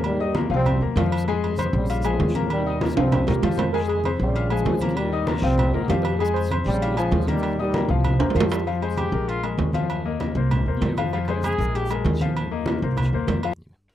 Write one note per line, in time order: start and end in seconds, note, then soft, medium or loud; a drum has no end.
0.00 0.45 D#2 loud
0.00 0.14 A#3 medium
0.00 0.14 A#4 medium
0.00 0.14 A#5 medium
0.00 high conga soft
0.00 low agogo loud
0.05 0.33 D#3 medium
0.05 0.33 G3 medium
0.19 0.32 D#4 medium
0.19 0.33 D#5 medium
0.19 0.33 D#6 medium
0.19 high conga soft
0.35 0.48 A#3 medium
0.35 0.48 A#4 medium
0.35 0.48 A#5 medium
0.35 high conga loud
0.35 low timbale medium
0.35 low agogo medium
0.50 0.79 C2 loud
0.50 0.76 F3 medium
0.50 0.80 G3 medium
0.50 0.81 C4 loud
0.50 0.76 F4 medium
0.50 0.76 F5 medium
0.50 high conga soft
0.66 high conga soft
0.66 low conga medium
0.66 low agogo loud
0.81 0.95 D#2 medium
0.81 0.94 A#3 medium
0.81 0.94 A#4 medium
0.81 0.94 A#5 medium
0.81 high conga soft
0.96 1.68 F2 loud
0.96 1.22 F3 loud
0.96 1.22 F4 medium
0.96 1.22 F5 medium
0.96 high conga medium
0.96 low timbale loud
0.96 low agogo medium
1.12 low agogo loud
1.27 1.53 G#3 loud
1.27 1.53 G#4 loud
1.27 1.54 G#5 medium
1.27 high conga soft
1.27 low agogo medium
1.43 high conga soft
1.43 low agogo loud
1.58 1.84 C4 medium
1.58 1.84 C5 medium
1.58 1.84 C6 medium
1.58 high conga medium
1.58 low timbale medium
1.58 low agogo loud
1.73 2.16 A#1 loud
1.73 2.03 C#3 medium
1.73 2.03 G3 medium
1.89 2.02 F4 medium
1.89 2.02 F5 medium
1.89 2.02 F6 medium
1.89 high conga soft
1.89 low agogo medium
2.05 2.52 C#3 medium
2.05 2.51 F3 medium
2.05 2.30 G#3 medium
2.05 2.30 G#4 medium
2.05 2.30 G#5 medium
2.05 high conga soft
2.05 low agogo loud
2.20 2.91 D#2 loud
2.20 high conga medium
2.20 low timbale medium
2.35 2.60 A#3 medium
2.35 2.61 A#4 medium
2.35 2.61 A#5 medium
2.35 high conga loud
2.35 low agogo medium
2.50 2.80 D#3 medium
2.50 2.80 G3 loud
2.50 high conga soft
2.50 low agogo loud
2.66 2.79 D#4 medium
2.66 2.79 D#5 medium
2.66 2.79 D#6 medium
2.66 high conga soft
2.81 2.94 A#3 medium
2.81 2.94 A#4 medium
2.81 2.94 A#5 medium
2.81 high conga loud
2.81 low timbale medium
2.81 low agogo medium
2.97 3.25 C2 loud
2.97 3.22 F3 medium
2.97 3.26 G3 medium
2.97 3.26 C4 loud
2.97 3.22 F4 medium
2.97 3.22 F5 medium
2.97 high conga soft
2.97 high timbale medium
3.12 high conga soft
3.12 low conga medium
3.12 high timbale medium
3.12 low agogo loud
3.27 3.42 D#2 medium
3.27 3.40 A#3 medium
3.27 3.56 G4 medium
3.27 3.41 A#4 medium
3.27 3.41 A#5 medium
3.27 high conga soft
3.27 low conga medium
3.27 low timbale loud
3.42 4.14 F2 loud
3.42 3.69 F3 medium
3.42 3.69 F4 medium
3.42 3.69 F5 medium
3.42 high conga medium
3.42 low timbale loud
3.42 low agogo medium
3.58 3.65 C5 loud
3.58 high conga medium
3.58 low timbale loud
3.58 low agogo loud
3.73 3.99 G#3 medium
3.73 3.99 G#4 medium
3.73 3.80 A#4 loud
3.73 3.99 G#5 medium
3.73 high conga soft
3.73 low agogo medium
3.88 4.10 G#4 medium
3.88 high conga soft
3.88 low agogo medium
4.04 4.30 C4 medium
4.04 4.30 C5 medium
4.04 4.31 C6 medium
4.04 high conga medium
4.04 low timbale medium
4.04 low agogo loud
4.20 4.63 A#1 loud
4.20 4.49 C#3 medium
4.20 4.50 G3 medium
4.35 4.48 F4 medium
4.35 4.48 F5 medium
4.35 4.48 F6 medium
4.35 high conga soft
4.35 low agogo medium
4.50 4.97 C#3 medium
4.50 4.97 F3 medium
4.50 4.76 G#3 medium
4.50 4.76 G#4 medium
4.50 4.76 G#5 medium
4.50 high conga soft
4.50 low agogo loud
4.65 5.37 D#2 medium
4.65 high conga medium
4.65 low timbale medium
4.81 5.07 A#3 medium
4.81 5.07 A#4 medium
4.81 5.07 A#5 medium
4.81 high conga medium
4.81 low agogo medium
4.96 5.28 D#3 medium
4.96 5.28 G3 loud
4.96 high conga soft
4.96 low agogo loud
5.12 5.25 D#4 loud
5.12 5.25 D#5 medium
5.12 5.25 D#6 medium
5.12 high conga soft
5.27 5.40 A#3 medium
5.27 5.40 A#4 medium
5.27 5.40 A#5 medium
5.27 high conga loud
5.27 low timbale medium
5.27 low agogo medium
5.42 5.71 C2 loud
5.42 5.68 F3 medium
5.42 5.72 G3 medium
5.42 5.72 C4 loud
5.42 5.69 F4 medium
5.42 5.69 F5 medium
5.42 high conga soft
5.58 high conga soft
5.58 low conga medium
5.58 low agogo loud
5.73 5.88 D#2 medium
5.73 5.87 A#3 medium
5.73 5.81 F4 medium
5.73 5.87 A#4 medium
5.73 5.87 A#5 medium
5.73 high conga soft
5.88 6.60 F2 loud
5.88 6.15 F3 medium
5.88 6.15 F4 medium
5.88 6.21 G4 medium
5.88 6.15 F5 medium
5.88 high conga loud
5.88 low timbale loud
5.88 low agogo medium
6.05 low agogo loud
6.19 6.46 G#3 medium
6.19 6.35 G#4 loud
6.19 6.46 G#4 loud
6.19 6.46 G#5 medium
6.19 high conga soft
6.19 low agogo medium
6.34 6.56 C5 loud
6.34 high conga soft
6.34 low agogo medium
6.50 6.76 C4 medium
6.50 6.76 C5 medium
6.50 6.76 C6 medium
6.50 high conga medium
6.50 low timbale medium
6.50 low agogo loud
6.66 7.09 A#1 loud
6.66 6.95 C#3 medium
6.66 6.95 G3 loud
6.81 6.94 F4 medium
6.81 6.94 F5 medium
6.81 6.95 F6 medium
6.81 high conga soft
6.81 low agogo medium
6.96 7.26 C#3 medium
6.96 7.26 F3 loud
6.96 7.22 G#3 medium
6.96 7.22 G#4 medium
6.96 7.22 G#5 medium
6.96 high conga soft
6.96 low agogo loud
7.11 7.83 D#2 loud
7.11 high conga medium
7.11 low timbale loud
7.27 7.58 D#3 loud
7.27 7.58 G3 loud
7.27 7.53 A#3 medium
7.27 7.53 A#4 medium
7.27 7.54 A#5 medium
7.27 high conga loud
7.27 low agogo medium
7.43 high conga soft
7.43 low agogo loud
7.58 7.88 D#3 medium
7.58 7.88 G3 medium
7.58 7.71 D#4 medium
7.58 7.71 D#5 medium
7.58 7.72 D#6 medium
7.58 high conga soft
7.74 7.87 A#3 medium
7.74 7.87 A#4 medium
7.74 7.87 A#5 medium
7.74 high conga loud
7.74 low timbale medium
7.74 low agogo medium
7.88 8.17 C2 loud
7.88 8.21 C3 medium
7.88 8.15 F3 medium
7.88 8.21 F3 medium
7.88 8.15 F4 medium
7.88 8.15 F5 medium
7.88 high conga soft
8.04 high conga soft
8.04 low conga medium
8.04 low agogo loud
8.19 8.34 D#2 medium
8.19 8.33 A#3 medium
8.19 8.33 A#4 medium
8.19 8.36 C5 loud
8.19 8.33 A#5 medium
8.19 high conga soft
8.19 high timbale loud
8.30 low timbale medium
8.35 9.07 F2 loud
8.35 8.61 F3 medium
8.35 8.61 F4 medium
8.35 8.43 A#4 loud
8.35 8.61 F5 loud
8.35 high conga loud
8.35 low agogo medium
8.40 8.64 G4 medium
8.40 low timbale loud
8.52 low timbale loud
8.52 low agogo loud
8.66 8.79 F3 medium
8.66 8.79 F4 medium
8.66 8.79 F5 medium
8.66 high conga soft
8.66 low agogo medium
8.81 9.07 G#3 medium
8.81 9.07 G#4 medium
8.81 9.08 C5 medium
8.81 high conga soft
8.81 low agogo loud
8.97 9.30 G4 medium
8.97 high conga medium
8.97 low timbale medium
8.97 low agogo loud
9.12 9.55 A#1 loud
9.12 9.38 G#3 medium
9.12 9.38 G#4 medium
9.12 9.38 A#4 medium
9.27 9.44 F4 medium
9.27 high conga soft
9.27 low agogo medium
9.43 9.69 G#3 medium
9.43 9.69 G#4 medium
9.43 9.69 A#4 medium
9.43 high conga soft
9.43 low agogo loud
9.58 10.30 D#2 loud
9.58 high conga medium
9.58 low timbale medium
9.73 9.99 F3 medium
9.73 9.99 F4 medium
9.73 10.00 F5 loud
9.73 high conga medium
9.73 low agogo medium
9.89 high conga soft
9.89 low agogo loud
10.04 10.30 A#3 medium
10.04 10.31 A#4 medium
10.04 10.31 D#5 medium
10.04 high conga soft
10.20 high conga medium
10.20 low timbale medium
10.20 low agogo medium
10.35 10.64 C2 loud
10.35 10.61 A#3 medium
10.35 10.62 A#4 medium
10.35 10.62 C5 medium
10.35 high conga soft
10.51 high conga soft
10.51 low conga medium
10.51 low agogo loud
10.66 10.80 D#2 medium
10.66 10.92 A#3 medium
10.66 10.93 A#4 medium
10.66 10.93 C5 medium
10.66 high conga soft
10.81 11.53 F2 loud
10.81 high conga medium
10.81 low timbale medium
10.81 low agogo medium
10.97 11.10 F3 medium
10.97 11.10 F4 medium
10.97 11.11 F5 medium
10.97 high conga medium
10.97 low agogo loud
11.13 11.26 F3 medium
11.13 11.26 F4 medium
11.13 11.26 F5 medium
11.13 high conga soft
11.13 low agogo medium
11.28 11.54 G#3 medium
11.28 11.54 G#4 medium
11.28 11.54 C5 medium
11.28 high conga soft
11.28 low agogo medium
11.43 11.77 G#4 medium
11.43 high conga medium
11.43 low timbale medium
11.43 low agogo loud
11.58 12.02 A#1 loud
11.58 11.85 G#3 medium
11.58 11.85 G#4 medium
11.58 11.85 A#4 medium
11.74 11.91 G4 medium
11.74 high conga soft
11.74 low agogo medium
11.90 12.15 G#3 medium
11.90 12.16 G#4 medium
11.90 12.16 A#4 medium
11.90 high conga soft
11.90 low agogo loud
12.05 12.77 D#2 loud
12.05 high conga medium
12.05 low timbale loud
12.21 12.46 F3 medium
12.21 12.46 F4 medium
12.21 12.47 F5 medium
12.21 high conga medium
12.21 low agogo medium
12.35 high conga soft
12.35 low agogo loud
12.51 12.77 A#3 medium
12.51 12.77 A#4 medium
12.51 12.77 D#5 medium
12.51 high conga soft
12.66 high conga loud
12.66 low timbale medium
12.66 low agogo medium
12.82 13.11 C2 loud
12.82 13.08 A#3 medium
12.82 13.08 A#4 medium
12.82 13.08 C5 medium
12.82 high conga soft
12.97 high conga soft
12.97 low conga medium
12.97 low agogo loud
13.12 13.27 D#2 medium
13.12 13.39 A#3 medium
13.12 13.39 A#4 medium
13.12 13.39 C5 medium
13.12 high conga soft
13.27 13.54 F2 medium
13.27 high conga medium
13.27 low timbale medium
13.27 low agogo medium
13.43 13.54 F3 medium
13.43 13.54 F4 medium
13.43 13.54 F5 medium
13.43 low agogo loud